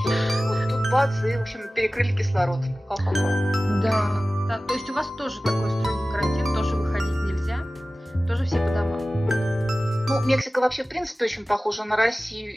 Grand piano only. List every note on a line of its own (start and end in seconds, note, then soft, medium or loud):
0.04 3.09 A3 medium
0.04 3.10 G4 medium
0.04 3.11 B4 medium
0.09 3.11 C5 medium
0.09 3.12 E5 medium
3.12 5.40 G3 medium
3.12 5.41 D4 medium
3.12 5.42 F4 medium
3.17 5.43 B3 medium
5.44 6.22 A3 medium
5.44 6.22 E4 medium
5.44 6.22 G4 medium
5.44 6.23 C#5 medium
6.19 8.47 D3 medium
6.19 8.48 C4 medium
6.19 8.49 F4 medium
6.25 8.50 D5 medium
8.52 9.29 E3 medium
8.52 9.30 B3 medium
8.52 9.30 G#4 medium
8.52 9.31 D5 medium
9.27 10.41 G4 medium
9.27 10.41 A4 medium
9.31 10.41 C5 medium
9.31 10.41 D5 medium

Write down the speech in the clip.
Вот тут бац, и, в общем, перекрыли кислород. Ха-ха-ха. Да. да. То есть у вас тоже такой строгий карантин, тоже выходить нельзя, тоже все по домам. Ну, Мексика вообще, в принципе, очень похожа на Россию.